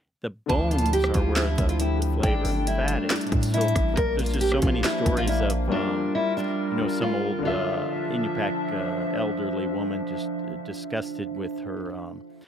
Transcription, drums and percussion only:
0.49 kick, closed hi-hat
0.71 closed hi-hat
0.78 closed hi-hat
0.86 closed hi-hat
0.93 closed hi-hat
1.04 cross-stick
1.14 kick, closed hi-hat
1.36 snare, clap, closed hi-hat
1.58 kick, closed hi-hat
1.69 closed hi-hat
1.80 closed hi-hat
2.02 closed hi-hat
2.23 kick, closed hi-hat
2.45 open hi-hat
2.67 closed hi-hat
2.88 closed hi-hat
3.10 snare, clap, closed hi-hat
3.16 closed hi-hat
3.21 closed hi-hat
3.27 closed hi-hat
3.32 kick, closed hi-hat
3.43 closed hi-hat
3.54 closed hi-hat
3.61 closed hi-hat
3.68 closed hi-hat
3.75 kick, cross-stick, closed hi-hat
3.97 kick, closed hi-hat
4.19 closed hi-hat
4.26 closed hi-hat
4.34 closed hi-hat
4.41 closed hi-hat
4.52 cross-stick
4.62 kick, closed hi-hat
4.84 snare, clap, closed hi-hat
5.06 kick, closed hi-hat
5.17 closed hi-hat
5.28 closed hi-hat
5.50 closed hi-hat

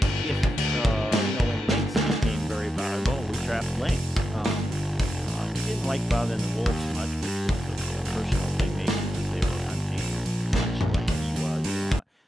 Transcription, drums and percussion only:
0.02 kick, crash
0.43 kick
0.58 crash
0.85 kick
1.12 snare, crash
1.40 kick
1.69 snare
1.96 snare
2.10 snare
2.23 kick, open hi-hat
2.50 open hi-hat
2.78 open hi-hat
3.06 kick, open hi-hat
3.33 open hi-hat
3.61 open hi-hat
3.89 kick, open hi-hat
4.17 kick, open hi-hat
4.44 snare, open hi-hat
4.72 open hi-hat
5.00 kick, open hi-hat
5.28 open hi-hat
5.56 open hi-hat
5.84 open hi-hat
6.11 kick, open hi-hat
6.39 open hi-hat
6.66 kick, open hi-hat
6.95 open hi-hat
7.22 open hi-hat
7.49 kick, open hi-hat
7.78 open hi-hat
8.05 open hi-hat
8.32 kick, open hi-hat
8.60 kick, open hi-hat
8.87 snare, open hi-hat
9.14 open hi-hat
9.42 kick, open hi-hat
9.70 open hi-hat
9.98 open hi-hat
10.26 open hi-hat
10.53 kick, snare
10.81 mid tom
10.94 kick
11.08 kick, open hi-hat
11.36 open hi-hat
11.64 open hi-hat
11.92 kick, open hi-hat

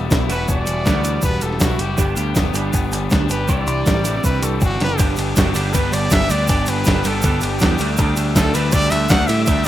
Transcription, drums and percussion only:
0.11 kick, snare, shaker
0.30 closed hi-hat, shaker
0.48 kick, shaker
0.66 closed hi-hat, shaker
0.86 kick, snare, shaker
1.04 closed hi-hat, shaker
1.22 kick, shaker
1.41 closed hi-hat, shaker
1.52 snare
1.60 kick, snare, shaker
1.79 closed hi-hat
1.98 kick, shaker
2.16 closed hi-hat, shaker
2.35 kick, snare, shaker
2.54 closed hi-hat, shaker
2.73 kick, shaker
2.92 closed hi-hat, shaker
3.10 kick, snare, shaker
3.29 closed hi-hat, shaker
3.48 kick, shaker
3.67 closed hi-hat, shaker
3.86 kick, snare, shaker
4.05 closed hi-hat, shaker
4.24 kick, shaker
4.43 closed hi-hat, shaker
4.61 kick, shaker
4.80 snare, closed hi-hat
4.98 kick, ride, shaker
5.16 ride, shaker
5.36 kick, snare, ride, shaker
5.54 ride, shaker
5.73 kick, ride, shaker
5.92 ride, shaker
6.10 kick, snare, ride, shaker
6.29 ride, shaker
6.47 kick, ride, shaker
6.66 ride, shaker
6.85 kick, snare, ride, shaker
7.04 ride, shaker
7.22 kick, ride, shaker
7.41 ride, shaker
7.59 kick, snare, ride, shaker
7.78 ride, shaker
7.97 kick, ride, shaker
8.16 ride, shaker
8.36 kick, snare, ride, shaker
8.54 ride, shaker
8.72 kick, ride, shaker
8.90 ride, shaker
9.09 kick, snare, ride, shaker
9.28 ride, shaker
9.46 kick, ride, shaker
9.64 shaker

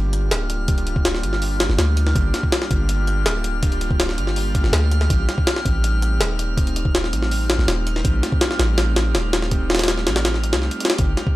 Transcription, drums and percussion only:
0.13 closed hi-hat
0.31 snare, closed hi-hat
0.50 closed hi-hat
0.68 kick, closed hi-hat
0.78 closed hi-hat
0.87 closed hi-hat
0.96 kick
1.05 snare, closed hi-hat
1.15 snare
1.23 closed hi-hat
1.33 snare
1.42 open hi-hat
1.60 snare, closed hi-hat
1.70 snare
1.79 snare, closed hi-hat
1.97 closed hi-hat
2.07 snare
2.15 kick, closed hi-hat
2.34 snare, closed hi-hat
2.43 kick
2.52 snare, closed hi-hat
2.62 snare
2.71 kick, closed hi-hat
2.89 closed hi-hat
3.07 closed hi-hat
3.26 snare, closed hi-hat
3.44 closed hi-hat
3.63 kick, closed hi-hat
3.72 closed hi-hat
3.81 closed hi-hat
3.91 kick
4.00 snare, closed hi-hat
4.09 snare
4.18 closed hi-hat
4.27 snare
4.36 open hi-hat
4.55 kick, closed hi-hat
4.64 snare
4.73 snare, closed hi-hat
4.92 closed hi-hat
5.01 snare
5.10 kick, closed hi-hat
5.29 snare, closed hi-hat
5.38 kick
5.47 snare, closed hi-hat
5.56 snare
5.65 kick, closed hi-hat
5.84 closed hi-hat
6.02 closed hi-hat
6.21 snare, closed hi-hat
6.39 closed hi-hat
6.57 kick, closed hi-hat
6.67 closed hi-hat
6.76 closed hi-hat
6.85 kick
6.95 snare, closed hi-hat
7.04 snare
7.13 closed hi-hat
7.22 snare
7.31 open hi-hat
7.50 snare, closed hi-hat
7.59 snare
7.68 snare, closed hi-hat
7.87 closed hi-hat
7.96 snare
8.05 kick, closed hi-hat
8.23 snare, closed hi-hat
8.32 kick
8.41 snare, closed hi-hat
8.51 snare
8.59 snare, closed hi-hat
8.78 snare, closed hi-hat
8.96 snare, closed hi-hat
9.15 snare, closed hi-hat
9.33 snare, closed hi-hat
9.42 snare
9.51 kick, closed hi-hat
9.70 snare, closed hi-hat
9.75 snare, closed hi-hat
9.79 snare, closed hi-hat
9.84 snare, closed hi-hat
9.88 snare, closed hi-hat
9.98 snare
10.07 snare, closed hi-hat
10.16 snare, closed hi-hat
10.25 snare, closed hi-hat
10.34 snare
10.44 closed hi-hat
10.53 snare, closed hi-hat
10.62 snare
10.71 closed hi-hat
10.80 closed hi-hat
10.85 snare, closed hi-hat
10.90 snare, closed hi-hat
10.98 kick, closed hi-hat
11.17 snare, closed hi-hat
11.27 kick

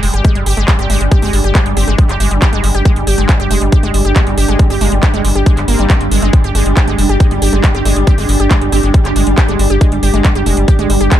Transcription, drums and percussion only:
0.03 open hi-hat
0.14 closed hi-hat
0.25 kick, closed hi-hat
0.35 closed hi-hat
0.46 open hi-hat
0.57 closed hi-hat
0.68 kick, clap, closed hi-hat
0.79 closed hi-hat
0.90 open hi-hat
1.01 closed hi-hat
1.12 kick, closed hi-hat
1.22 open hi-hat
1.33 open hi-hat
1.44 closed hi-hat
1.55 kick, clap, closed hi-hat
1.66 closed hi-hat
1.77 open hi-hat
1.88 closed hi-hat
1.98 kick, closed hi-hat
2.09 clap, closed hi-hat
2.20 open hi-hat
2.31 closed hi-hat
2.42 kick, clap, closed hi-hat
2.53 closed hi-hat
2.64 open hi-hat
2.75 closed hi-hat
2.85 kick, closed hi-hat
2.96 closed hi-hat
3.07 open hi-hat
3.18 closed hi-hat
3.29 kick, clap, closed hi-hat
3.40 closed hi-hat
3.51 open hi-hat
3.61 closed hi-hat
3.72 kick, closed hi-hat
3.83 closed hi-hat
3.94 open hi-hat
4.05 closed hi-hat
4.16 kick, clap, closed hi-hat
4.27 closed hi-hat
4.38 open hi-hat
4.48 closed hi-hat
4.59 kick, closed hi-hat
4.70 open hi-hat
4.81 open hi-hat
4.92 closed hi-hat
5.03 kick, clap, closed hi-hat
5.14 closed hi-hat
5.25 open hi-hat
5.35 closed hi-hat
5.46 kick, closed hi-hat
5.57 clap, closed hi-hat
5.68 open hi-hat
5.79 closed hi-hat
5.90 kick, clap, closed hi-hat
6.01 closed hi-hat
6.11 open hi-hat
6.22 closed hi-hat
6.33 kick, closed hi-hat
6.44 closed hi-hat
6.55 open hi-hat
6.66 closed hi-hat
6.77 kick, clap, closed hi-hat
6.88 closed hi-hat
6.98 open hi-hat
7.09 closed hi-hat
7.20 kick, closed hi-hat
7.31 closed hi-hat
7.42 open hi-hat
7.53 closed hi-hat
7.64 kick, clap, closed hi-hat
7.75 closed hi-hat
7.85 open hi-hat
7.96 closed hi-hat
8.07 kick, closed hi-hat
8.18 open hi-hat
8.29 open hi-hat
8.40 closed hi-hat
8.51 kick, clap, closed hi-hat
8.62 closed hi-hat
8.72 open hi-hat
8.83 closed hi-hat
8.94 kick, closed hi-hat
9.05 clap, closed hi-hat
9.16 open hi-hat
9.27 closed hi-hat
9.38 kick, clap, closed hi-hat
9.48 closed hi-hat
9.59 open hi-hat
9.70 closed hi-hat
9.81 kick, closed hi-hat
9.92 closed hi-hat
10.03 open hi-hat
10.14 closed hi-hat
10.25 kick, clap, closed hi-hat
10.35 closed hi-hat
10.46 open hi-hat
10.57 closed hi-hat
10.68 kick, closed hi-hat
10.79 closed hi-hat
10.90 open hi-hat
11.01 closed hi-hat
11.11 kick, clap, closed hi-hat

